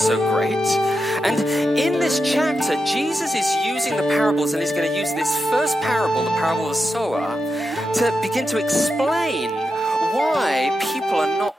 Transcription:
Already playing: guzheng D3
0.00 guzheng A2, horsehead fiddle A4, xiao A4, dizi A5, high woodblock
0.16 horsehead fiddle G4, xiao G4, dizi G5
0.50 xiao G4, horsehead fiddle G4, dizi G5
0.97 xiao A4, dizi A5
1.24 xiao F4, dizi F5
1.28 guzheng D3, xiao D4, horsehead fiddle D4, high woodblock
1.32 dizi D5
1.61 guzheng A3
1.92 guzheng D4, dizi C5 D5, low woodblock
1.96 horsehead fiddle C4
2.12 dizi D5
2.45 dizi F5
2.58 guzheng G3, horsehead fiddle G4, dizi G5, high woodblock
3.09 dizi A5
3.25 horsehead fiddle G4, dizi G5, low woodblock
3.75 dizi F5
3.89 guzheng D3, horsehead fiddle D4, dizi D5, high woodblock
4.55 horsehead fiddle D4, dizi D5, low woodblock
5.03 dizi F5
5.18 horsehead fiddle A4, dizi A5, high woodblock
5.67 dizi G5
5.82 guzheng A2, horsehead fiddle A4, dizi A5, low woodblock
6.17 guzheng F3
6.48 guzheng A3, high woodblock
7.13 horsehead fiddle D4, dizi D5, low woodblock
7.20 dizi F5
7.26 horsehead fiddle D4, dizi D5
7.60 dizi F5
7.75 guzheng A2, horsehead fiddle A4, dizi A5, high woodblock
8.37 dizi F5
8.42 horsehead fiddle D4, dizi D5, low woodblock
8.90 dizi F5
9.06 horsehead fiddle A4, dizi A5, high woodblock
9.55 dizi G5
9.71 horsehead fiddle A4, dizi A5, low woodblock
10.19 dizi F5
10.34 guzheng G3, horsehead fiddle G4, dizi G5, high woodblock
10.86 dizi A5
11.01 horsehead fiddle G4, dizi G5, low woodblock

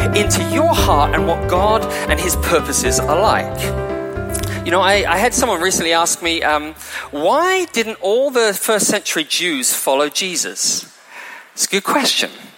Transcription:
Already playing: kora C3 G3 C4 D4 G4
0.00 upright bass G2, kora F4
0.12 kora E4
0.26 upright bass G2
0.39 kora E4
0.51 kora E4
0.77 upright bass G1, kora G2 D5, djembe slap, djembe tone, djembe bass
0.91 kora A4
1.03 kora C5, djembe slap
1.17 upright bass D2, kora G3, djembe slap, djembe tone
1.29 kora G4
1.42 upright bass G1, kora G4
1.55 kora D3, djembe bass
1.69 kora D5, djembe slap, djembe tone
1.81 kora B3, djembe slap
2.07 upright bass D2, kora C5, djembe slap, djembe tone
2.21 kora B3, djembe bass
2.34 upright bass D2
2.47 kora B4, djembe slap, djembe tone
2.59 kora B3
2.85 upright bass C2, kora C3 G4, djembe slap, djembe tone, djembe bass
2.99 kora D4
3.11 kora F4, djembe slap
3.25 upright bass G2, kora C4, djembe slap, djembe tone
3.38 kora C4
3.51 upright bass C2, kora C4, djembe slap
3.63 kora G3, djembe bass
3.77 kora G4, djembe slap, djembe tone
3.89 kora E4, djembe slap
4.16 upright bass G2, kora F4, djembe slap, djembe tone
4.29 kora E4, djembe bass
4.42 upright bass G2
4.55 kora E4, djembe slap, djembe tone
4.67 kora E4
4.93 upright bass G1, kora G2 D5, djembe slap, djembe tone, djembe bass
5.07 kora A4
5.20 kora C5, djembe slap
5.33 upright bass D2, kora G3, djembe slap, djembe tone
5.46 kora G4
5.59 upright bass G1, kora G4
5.72 kora D3, djembe bass
5.86 kora D5, djembe slap, djembe tone
5.98 kora B3, djembe slap
6.24 upright bass D2, kora C5, djembe slap, djembe tone
6.38 kora B3, djembe slap, djembe bass
6.52 upright bass D2
6.64 kora B4, djembe slap, djembe tone
6.77 kora B3
7.03 upright bass C2, kora C3, djembe slap, djembe tone, djembe bass
7.17 kora F5
7.29 kora G5, djembe slap
7.43 upright bass G2, kora C4 F5, djembe slap, djembe tone
7.55 kora E5
7.69 upright bass C2, kora D5
7.81 kora G3 C5, djembe bass
7.95 kora B4, djembe tone
8.08 kora E4 A4, djembe slap
8.22 kora G4
8.35 upright bass E2, kora A4, djembe slap, djembe tone
8.48 kora E4 B4, djembe slap, djembe bass
8.61 upright bass D2, kora A4
8.75 kora G4, djembe slap, djembe tone
8.87 upright bass C2, kora E4 F4
9.01 kora E4

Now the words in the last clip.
into your heart and what God and His purposes are like. You know, I, I had someone recently ask me, um, why didn't all the first century Jews follow Jesus? It's a good question